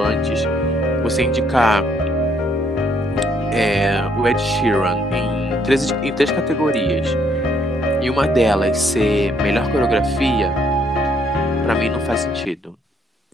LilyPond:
<<
  \new Staff \with { instrumentName = "Soft synth lead" } { \time 4/4 \key ees \mixolydian \tempo 4 = 77 des''4 c''4 des''8 ees''4 r8 | f''4 aes''2~ aes''8 r8 | des''4 c''4 des''8 ees''4 r8 | f''4 aes''2~ aes''8 r8 | }
  \new Staff \with { instrumentName = "Grand piano" } { \time 4/4 \key ees \mixolydian <des' g' ees''>8 <des' g' bes'>8 <des' g' ees''>8 <des' g' c''>8 <des' g' ees''>8 <des' g' ees''>8 <des' g' bes'>8 <des' g' ees''>8 | <c' aes' ees''>8 <c' aes' c''>8 <c' aes' c''>8 <c' aes' ees''>8 <c' aes' ees''>8 <c' aes' ees''>8 <c' aes' f''>8 <c' aes' f''>8 | <des' g' ees''>8 <des' g' ees''>8 <des' g' c''>8 <des' g' ees''>8 <des' g' ees''>8 <des' g' ees''>8 <des' g' ees''>8 <des' g' ees''>8 | <des' f' ees''>8 <des' f' ees''>8 <des' f' ees''>8 <des' f' ees''>8 <des' f' ees''>8 <g des' f'>8 <des' f' ees''>8 <des' f' ees''>8 | }
  \new Staff \with { instrumentName = "Grand piano" } { \clef bass \time 4/4 \key ees \mixolydian bes,4. r2 r8 | <aes, ees>4. r2 r8 | bes,4. r2 r8 | aes,4. r2 r8 | }
  \new Staff \with { instrumentName = "Ambient pad" } { \time 4/4 \key ees \mixolydian << { <ees bes des' g'>1 | <aes ees'>1 | <ees bes des' g'>1 | <des des' ees' aes''>1 | } \\ { f'1 | c'1 | f'1~ | f'1 | } >> }
  \new Staff \with { instrumentName = "Fingered electric bass" } { \clef bass \time 4/4 \key ees \mixolydian ees,8. ees,8. ees,4 ees,4 g,,8 | aes,,8. aes,,8. aes,,4 bes,,4. | ees,8. ees,8. ees,4 ees,4 c,8 | des,8. des,8. des,4 ees,4. | }
>>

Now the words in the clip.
antes. Você indicar é, o Ed Sheeran em três, em três categorias e uma delas ser melhor coreografia, pra mim não faz sentido.